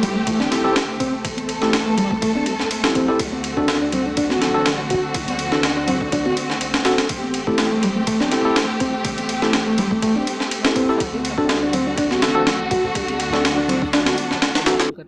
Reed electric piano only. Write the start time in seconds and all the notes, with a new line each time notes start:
0.02 G3
0.15 A3
0.27 A3
0.40 D4
1.00 C4
1.62 A3
1.86 A3
1.97 G3
2.11 A3
2.22 A3
2.35 D4
2.95 C4
3.57 D4
3.82 D4
3.93 C4
4.06 D4
4.17 D4
4.30 F#4
4.91 F#4
5.53 D4
5.77 D4
5.88 C4
6.01 D4
6.12 D4
6.25 F#4
6.85 F#4
7.47 A3
7.72 A3
7.83 G3
7.96 A3
8.07 A3
8.21 D4
8.81 C4
9.42 A3
9.67 A3
9.78 G3
9.91 A3
10.03 A3
10.16 D4
10.76 C4
11.38 D4
11.62 D4
11.74 C4
11.87 D4
11.98 D4
12.11 F#4
12.71 F#4
13.33 D4
13.57 D4
13.69 C4
13.82 D4
13.93 D4
14.06 F#4
14.66 F#4